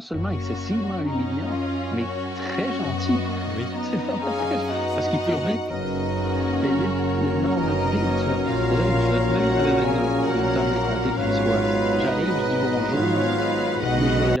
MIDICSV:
0, 0, Header, 1, 13, 480
1, 0, Start_track
1, 0, Key_signature, 6, "major"
1, 0, Tempo, 934579
1, 63, Time_signature, 3, 2, 24, 8
1, 542, Tempo, 898204
1, 1982, Tempo, 953895
1, 2462, Tempo, 1003344
1, 2942, Tempo, 923077
1, 4862, Tempo, 884956
1, 7553, End_track
2, 0, Start_track
2, 0, Title_t, "Violin section"
2, 0, Program_c, 0, 48
2, 68, Note_on_c, 0, 73, 31
2, 523, Note_off_c, 0, 73, 0
2, 548, Note_on_c, 0, 75, 36
2, 1026, Note_off_c, 0, 75, 0
2, 1031, Note_on_c, 0, 73, 50
2, 1254, Note_off_c, 0, 73, 0
2, 1261, Note_on_c, 0, 73, 50
2, 1493, Note_off_c, 0, 73, 0
2, 1496, Note_on_c, 0, 75, 52
2, 2212, Note_on_c, 0, 80, 70
2, 2218, Note_off_c, 0, 75, 0
2, 2441, Note_off_c, 0, 80, 0
2, 2452, Note_on_c, 0, 75, 48
2, 2453, Note_on_c, 0, 78, 59
2, 2828, Note_off_c, 0, 75, 0
2, 2938, Note_off_c, 0, 78, 0
2, 2940, Note_on_c, 0, 75, 57
2, 3421, Note_off_c, 0, 75, 0
2, 3424, Note_on_c, 0, 73, 51
2, 3893, Note_on_c, 0, 75, 63
2, 3900, Note_off_c, 0, 73, 0
2, 4380, Note_off_c, 0, 75, 0
2, 4380, Note_on_c, 0, 77, 59
2, 4858, Note_off_c, 0, 77, 0
2, 4858, Note_on_c, 0, 78, 60
2, 5097, Note_off_c, 0, 78, 0
2, 5103, Note_on_c, 0, 80, 59
2, 5339, Note_on_c, 0, 78, 58
2, 5343, Note_off_c, 0, 80, 0
2, 5823, Note_off_c, 0, 78, 0
2, 5824, Note_on_c, 0, 77, 68
2, 6298, Note_off_c, 0, 77, 0
2, 6305, Note_on_c, 0, 75, 65
2, 6779, Note_on_c, 0, 77, 65
2, 6783, Note_off_c, 0, 75, 0
2, 7254, Note_on_c, 0, 78, 71
2, 7259, Note_off_c, 0, 77, 0
2, 7553, Note_off_c, 0, 78, 0
2, 7553, End_track
3, 0, Start_track
3, 0, Title_t, "Flute"
3, 0, Program_c, 1, 73
3, 2222, Note_on_c, 1, 77, 57
3, 2458, Note_on_c, 1, 75, 46
3, 2465, Note_off_c, 1, 77, 0
3, 2940, Note_off_c, 1, 75, 0
3, 2949, Note_on_c, 1, 71, 57
3, 3437, Note_on_c, 1, 70, 43
3, 3445, Note_off_c, 1, 71, 0
3, 3908, Note_on_c, 1, 71, 54
3, 3916, Note_off_c, 1, 70, 0
3, 4382, Note_off_c, 1, 71, 0
3, 4385, Note_on_c, 1, 73, 56
3, 4851, Note_off_c, 1, 73, 0
3, 4865, Note_on_c, 1, 73, 52
3, 5105, Note_on_c, 1, 77, 46
3, 5113, Note_off_c, 1, 73, 0
3, 5342, Note_on_c, 1, 73, 49
3, 5350, Note_off_c, 1, 77, 0
3, 5678, Note_off_c, 1, 73, 0
3, 5827, Note_on_c, 1, 73, 61
3, 6309, Note_on_c, 1, 71, 62
3, 6317, Note_off_c, 1, 73, 0
3, 6781, Note_on_c, 1, 73, 59
3, 6789, Note_off_c, 1, 71, 0
3, 7260, Note_off_c, 1, 73, 0
3, 7266, Note_on_c, 1, 75, 68
3, 7553, Note_off_c, 1, 75, 0
3, 7553, End_track
4, 0, Start_track
4, 0, Title_t, "Oboe"
4, 0, Program_c, 2, 68
4, 2938, Note_on_c, 2, 70, 43
4, 5801, Note_off_c, 2, 70, 0
4, 5824, Note_on_c, 2, 71, 47
4, 7553, Note_off_c, 2, 71, 0
4, 7553, End_track
5, 0, Start_track
5, 0, Title_t, "Violin section"
5, 0, Program_c, 3, 48
5, 59, Note_on_c, 3, 66, 36
5, 518, Note_off_c, 3, 66, 0
5, 540, Note_on_c, 3, 63, 43
5, 778, Note_off_c, 3, 63, 0
5, 780, Note_on_c, 3, 65, 42
5, 1017, Note_on_c, 3, 66, 47
5, 1021, Note_off_c, 3, 65, 0
5, 1979, Note_off_c, 3, 66, 0
5, 1986, Note_on_c, 3, 63, 54
5, 2456, Note_off_c, 3, 63, 0
5, 2462, Note_on_c, 3, 63, 48
5, 2833, Note_off_c, 3, 63, 0
5, 2941, Note_on_c, 3, 66, 48
5, 3883, Note_off_c, 3, 66, 0
5, 3912, Note_on_c, 3, 70, 44
5, 4144, Note_off_c, 3, 70, 0
5, 4153, Note_on_c, 3, 73, 44
5, 4385, Note_off_c, 3, 73, 0
5, 4393, Note_on_c, 3, 73, 52
5, 5328, Note_off_c, 3, 73, 0
5, 5345, Note_on_c, 3, 70, 47
5, 5826, Note_off_c, 3, 70, 0
5, 5831, Note_on_c, 3, 73, 54
5, 6070, Note_off_c, 3, 73, 0
5, 6074, Note_on_c, 3, 71, 46
5, 6788, Note_off_c, 3, 71, 0
5, 6791, Note_on_c, 3, 73, 49
5, 7021, Note_off_c, 3, 73, 0
5, 7032, Note_on_c, 3, 71, 52
5, 7267, Note_off_c, 3, 71, 0
5, 7268, Note_on_c, 3, 75, 55
5, 7501, Note_on_c, 3, 73, 61
5, 7505, Note_off_c, 3, 75, 0
5, 7553, Note_off_c, 3, 73, 0
5, 7553, End_track
6, 0, Start_track
6, 0, Title_t, "Clarinet"
6, 0, Program_c, 4, 71
6, 2223, Note_on_c, 4, 68, 64
6, 2465, Note_on_c, 4, 66, 52
6, 2472, Note_off_c, 4, 68, 0
6, 2940, Note_off_c, 4, 66, 0
6, 2943, Note_on_c, 4, 63, 55
6, 3431, Note_on_c, 4, 61, 42
6, 3439, Note_off_c, 4, 63, 0
6, 3891, Note_off_c, 4, 61, 0
6, 3895, Note_on_c, 4, 63, 53
6, 4390, Note_on_c, 4, 65, 50
6, 4398, Note_off_c, 4, 63, 0
6, 4863, Note_on_c, 4, 66, 52
6, 4872, Note_off_c, 4, 65, 0
6, 5106, Note_on_c, 4, 68, 60
6, 5114, Note_off_c, 4, 66, 0
6, 5346, Note_on_c, 4, 66, 48
6, 5354, Note_off_c, 4, 68, 0
6, 5680, Note_off_c, 4, 66, 0
6, 5826, Note_on_c, 4, 65, 58
6, 6309, Note_on_c, 4, 63, 58
6, 6317, Note_off_c, 4, 65, 0
6, 6784, Note_on_c, 4, 65, 62
6, 6792, Note_off_c, 4, 63, 0
6, 7258, Note_off_c, 4, 65, 0
6, 7261, Note_on_c, 4, 66, 55
6, 7553, Note_off_c, 4, 66, 0
6, 7553, End_track
7, 0, Start_track
7, 0, Title_t, "Harp"
7, 0, Program_c, 5, 46
7, 64, Note_on_c, 5, 42, 36
7, 221, Note_on_c, 5, 58, 27
7, 382, Note_on_c, 5, 61, 30
7, 543, Note_on_c, 5, 66, 33
7, 702, Note_on_c, 5, 70, 35
7, 864, Note_on_c, 5, 73, 35
7, 1018, Note_off_c, 5, 70, 0
7, 1025, Note_on_c, 5, 70, 37
7, 1175, Note_off_c, 5, 66, 0
7, 1181, Note_on_c, 5, 66, 40
7, 1334, Note_off_c, 5, 61, 0
7, 1340, Note_on_c, 5, 61, 38
7, 1492, Note_off_c, 5, 42, 0
7, 1499, Note_on_c, 5, 42, 54
7, 1515, Note_off_c, 5, 58, 0
7, 1517, Note_off_c, 5, 61, 0
7, 1518, Note_off_c, 5, 70, 0
7, 1518, Note_off_c, 5, 73, 0
7, 1662, Note_on_c, 5, 59, 37
7, 1821, Note_on_c, 5, 63, 38
7, 1975, Note_off_c, 5, 66, 0
7, 1982, Note_on_c, 5, 66, 37
7, 2140, Note_on_c, 5, 71, 40
7, 2299, Note_on_c, 5, 75, 39
7, 2455, Note_off_c, 5, 71, 0
7, 2461, Note_on_c, 5, 71, 38
7, 2616, Note_off_c, 5, 66, 0
7, 2622, Note_on_c, 5, 66, 38
7, 2779, Note_off_c, 5, 63, 0
7, 2785, Note_on_c, 5, 63, 30
7, 2937, Note_off_c, 5, 42, 0
7, 2943, Note_on_c, 5, 42, 41
7, 2962, Note_off_c, 5, 63, 0
7, 2962, Note_off_c, 5, 71, 0
7, 2963, Note_off_c, 5, 75, 0
7, 2965, Note_off_c, 5, 59, 0
7, 3191, Note_on_c, 5, 61, 35
7, 3431, Note_on_c, 5, 58, 30
7, 3659, Note_off_c, 5, 61, 0
7, 3666, Note_on_c, 5, 61, 31
7, 3901, Note_on_c, 5, 49, 31
7, 4138, Note_off_c, 5, 61, 0
7, 4144, Note_on_c, 5, 61, 31
7, 4383, Note_on_c, 5, 46, 44
7, 4403, Note_off_c, 5, 49, 0
7, 4405, Note_off_c, 5, 42, 0
7, 4618, Note_off_c, 5, 61, 0
7, 4622, Note_off_c, 5, 66, 0
7, 4624, Note_on_c, 5, 61, 32
7, 4856, Note_off_c, 5, 58, 0
7, 4862, Note_on_c, 5, 58, 31
7, 5097, Note_off_c, 5, 61, 0
7, 5103, Note_on_c, 5, 61, 31
7, 5341, Note_on_c, 5, 54, 34
7, 5576, Note_off_c, 5, 61, 0
7, 5582, Note_on_c, 5, 61, 37
7, 5824, Note_on_c, 5, 44, 42
7, 5843, Note_off_c, 5, 46, 0
7, 5844, Note_off_c, 5, 61, 0
7, 5845, Note_off_c, 5, 58, 0
7, 6065, Note_on_c, 5, 63, 36
7, 6307, Note_on_c, 5, 59, 34
7, 6543, Note_off_c, 5, 63, 0
7, 6550, Note_on_c, 5, 63, 38
7, 6783, Note_on_c, 5, 51, 33
7, 7014, Note_off_c, 5, 63, 0
7, 7021, Note_on_c, 5, 63, 35
7, 7258, Note_on_c, 5, 47, 45
7, 7281, Note_off_c, 5, 44, 0
7, 7281, Note_off_c, 5, 51, 0
7, 7281, Note_off_c, 5, 54, 0
7, 7492, Note_off_c, 5, 63, 0
7, 7499, Note_on_c, 5, 63, 42
7, 7553, Note_off_c, 5, 47, 0
7, 7553, Note_off_c, 5, 59, 0
7, 7553, Note_off_c, 5, 63, 0
7, 7553, End_track
8, 0, Start_track
8, 0, Title_t, "French horn section"
8, 0, Program_c, 6, 60
8, 2935, Note_on_c, 6, 61, 41
8, 2938, Note_on_c, 6, 58, 40
8, 5799, Note_off_c, 6, 61, 0
8, 5801, Note_off_c, 6, 58, 0
8, 5826, Note_on_c, 6, 59, 41
8, 5828, Note_on_c, 6, 63, 45
8, 7553, Note_off_c, 6, 59, 0
8, 7553, Note_off_c, 6, 63, 0
8, 7553, End_track
9, 0, Start_track
9, 0, Title_t, "Viola section"
9, 0, Program_c, 7, 48
9, 61, Note_on_c, 7, 58, 34
9, 520, Note_off_c, 7, 58, 0
9, 539, Note_on_c, 7, 61, 39
9, 1497, Note_off_c, 7, 61, 0
9, 1497, Note_on_c, 7, 59, 51
9, 1734, Note_on_c, 7, 58, 54
9, 1738, Note_off_c, 7, 59, 0
9, 1979, Note_on_c, 7, 59, 52
9, 1980, Note_off_c, 7, 58, 0
9, 2212, Note_off_c, 7, 59, 0
9, 2214, Note_on_c, 7, 61, 50
9, 2460, Note_off_c, 7, 61, 0
9, 2461, Note_on_c, 7, 59, 42
9, 2840, Note_off_c, 7, 59, 0
9, 3189, Note_on_c, 7, 61, 38
9, 3190, Note_on_c, 7, 58, 39
9, 3657, Note_off_c, 7, 58, 0
9, 3657, Note_off_c, 7, 61, 0
9, 3663, Note_on_c, 7, 58, 35
9, 3663, Note_on_c, 7, 61, 38
9, 4133, Note_off_c, 7, 58, 0
9, 4133, Note_off_c, 7, 61, 0
9, 4143, Note_on_c, 7, 61, 38
9, 4144, Note_on_c, 7, 58, 39
9, 4378, Note_off_c, 7, 58, 0
9, 4378, Note_off_c, 7, 61, 0
9, 4384, Note_on_c, 7, 58, 36
9, 4385, Note_on_c, 7, 61, 34
9, 4619, Note_off_c, 7, 58, 0
9, 4620, Note_off_c, 7, 61, 0
9, 4627, Note_on_c, 7, 58, 36
9, 4628, Note_on_c, 7, 61, 39
9, 5095, Note_off_c, 7, 58, 0
9, 5095, Note_off_c, 7, 61, 0
9, 5103, Note_on_c, 7, 58, 43
9, 5103, Note_on_c, 7, 61, 36
9, 5573, Note_off_c, 7, 61, 0
9, 5574, Note_off_c, 7, 58, 0
9, 5584, Note_on_c, 7, 61, 38
9, 5585, Note_on_c, 7, 58, 41
9, 5821, Note_off_c, 7, 58, 0
9, 5821, Note_off_c, 7, 61, 0
9, 6065, Note_on_c, 7, 63, 43
9, 6066, Note_on_c, 7, 59, 42
9, 6537, Note_off_c, 7, 59, 0
9, 6537, Note_off_c, 7, 63, 0
9, 6547, Note_on_c, 7, 59, 42
9, 6548, Note_on_c, 7, 63, 45
9, 7013, Note_off_c, 7, 59, 0
9, 7013, Note_off_c, 7, 63, 0
9, 7023, Note_on_c, 7, 63, 46
9, 7024, Note_on_c, 7, 59, 43
9, 7258, Note_off_c, 7, 63, 0
9, 7259, Note_off_c, 7, 59, 0
9, 7266, Note_on_c, 7, 56, 40
9, 7266, Note_on_c, 7, 63, 41
9, 7498, Note_off_c, 7, 63, 0
9, 7499, Note_off_c, 7, 56, 0
9, 7504, Note_on_c, 7, 63, 44
9, 7505, Note_on_c, 7, 56, 49
9, 7553, Note_off_c, 7, 56, 0
9, 7553, Note_off_c, 7, 63, 0
9, 7553, End_track
10, 0, Start_track
10, 0, Title_t, "Bassoon"
10, 0, Program_c, 8, 70
10, 2939, Note_on_c, 8, 54, 39
10, 5802, Note_off_c, 8, 54, 0
10, 5828, Note_on_c, 8, 54, 41
10, 7097, Note_off_c, 8, 54, 0
10, 7261, Note_on_c, 8, 56, 47
10, 7553, Note_off_c, 8, 56, 0
10, 7553, End_track
11, 0, Start_track
11, 0, Title_t, "Trombone section"
11, 0, Program_c, 10, 61
11, 2944, Note_on_c, 10, 54, 46
11, 2946, Note_on_c, 10, 49, 47
11, 4367, Note_off_c, 10, 49, 0
11, 4385, Note_on_c, 10, 46, 44
11, 5804, Note_off_c, 10, 54, 0
11, 5819, Note_on_c, 10, 44, 47
11, 5819, Note_on_c, 10, 54, 47
11, 5825, Note_off_c, 10, 46, 0
11, 7238, Note_off_c, 10, 54, 0
11, 7261, Note_on_c, 10, 51, 59
11, 7553, Note_off_c, 10, 44, 0
11, 7553, Note_off_c, 10, 51, 0
11, 7553, End_track
12, 0, Start_track
12, 0, Title_t, "Cello section"
12, 0, Program_c, 11, 48
12, 59, Note_on_c, 11, 42, 35
12, 2820, Note_off_c, 11, 42, 0
12, 2940, Note_on_c, 11, 42, 48
12, 3374, Note_off_c, 11, 42, 0
12, 3426, Note_on_c, 11, 42, 43
12, 3845, Note_off_c, 11, 42, 0
12, 3899, Note_on_c, 11, 42, 47
12, 4326, Note_off_c, 11, 42, 0
12, 4381, Note_on_c, 11, 46, 50
12, 4803, Note_off_c, 11, 46, 0
12, 4862, Note_on_c, 11, 46, 49
12, 5287, Note_off_c, 11, 46, 0
12, 5342, Note_on_c, 11, 46, 48
12, 5767, Note_off_c, 11, 46, 0
12, 5826, Note_on_c, 11, 44, 50
12, 6253, Note_off_c, 11, 44, 0
12, 6308, Note_on_c, 11, 44, 50
12, 6729, Note_off_c, 11, 44, 0
12, 6787, Note_on_c, 11, 44, 53
12, 7207, Note_off_c, 11, 44, 0
12, 7261, Note_on_c, 11, 47, 57
12, 7553, Note_off_c, 11, 47, 0
12, 7553, End_track
13, 0, Start_track
13, 0, Title_t, "Double bass section"
13, 0, Program_c, 12, 48
13, 63, Note_on_c, 12, 30, 35
13, 521, Note_off_c, 12, 30, 0
13, 2941, Note_on_c, 12, 30, 52
13, 3375, Note_off_c, 12, 30, 0
13, 3427, Note_on_c, 12, 30, 41
13, 3846, Note_off_c, 12, 30, 0
13, 3903, Note_on_c, 12, 30, 45
13, 4328, Note_off_c, 12, 30, 0
13, 4380, Note_on_c, 12, 34, 53
13, 4803, Note_off_c, 12, 34, 0
13, 4858, Note_on_c, 12, 34, 46
13, 5285, Note_off_c, 12, 34, 0
13, 5343, Note_on_c, 12, 34, 48
13, 5768, Note_off_c, 12, 34, 0
13, 5826, Note_on_c, 12, 32, 51
13, 6252, Note_off_c, 12, 32, 0
13, 6308, Note_on_c, 12, 32, 42
13, 6729, Note_off_c, 12, 32, 0
13, 6780, Note_on_c, 12, 32, 54
13, 7204, Note_off_c, 12, 32, 0
13, 7260, Note_on_c, 12, 35, 65
13, 7553, Note_off_c, 12, 35, 0
13, 7553, End_track
0, 0, End_of_file